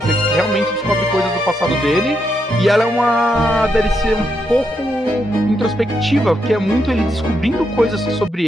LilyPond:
<<
  \new Staff \with { instrumentName = "Violin section" } { \time 6/8 \key ees \major \tempo 4. = 73 f'''8 ees'''8 d'''8 c'''8 bes''8 d'''8 | c'''8 ees'''8 d'''8 c'''8 bes''8 aes''8 | g''2~ g''8 r8 | \key gis \minor e''8 dis''8 gis''8 fis''8 e''8 dis''8~ |
dis''8 e''8 dis''8 dis''4. | }
  \new Staff \with { instrumentName = "Violin section" } { \time 6/8 \key ees \major <ees' c''>8 <aes' ees''>8 <ees' c''>8 <bes' d''>8 <aes' f''>8 <bes' d''>8 | <ees' ees''>8 <g' c''>8 <ees' ees''>8 <bes' d''>8 <aes' f''>8 <bes' d''>8 | <bes' ees''>8 <g' g''>8 <bes' ees''>8 <g' g''>8 <bes' ees''>8 <g' g''>8 | \key gis \minor <gis' dis''>8 <gis' dis''>8 <gis' dis''>8 <gis' dis''>8 <gis' dis''>8 <gis' dis''>8 |
<g' cis''>8 <g' cis''>8 <g' cis''>8 <gis' b'>8 <gis' b'>8 <gis' b'>8 | }
  \new Staff \with { instrumentName = "Viola section" } { \time 6/8 \key ees \major c''4. d''4. | ees''4. d''4. | ees''2~ ees''16 r8. | \key gis \minor <b dis'>8 <b dis'>8 <b dis'>8 <b dis'>8 <b dis'>8 <b dis'>8 |
<ais dis'>8 <ais dis'>8 <ais dis'>8 <b dis'>8 <b dis'>8 <b dis'>8 | }
  \new Staff \with { instrumentName = "Cello section" } { \clef bass \time 6/8 \key ees \major aes,4. bes,4. | c4. bes,4. | ees4. ees4. | \key gis \minor gis,4. gis,4. |
dis,4. gis,4. | }
  \new Staff \with { instrumentName = "Double bass section" } { \clef bass \time 6/8 \key ees \major aes,,4. bes,,4. | c,4. bes,,4. | ees,4. ees,4. | \key gis \minor gis,,4. gis,,4. |
dis,4. gis,,4. | }
>>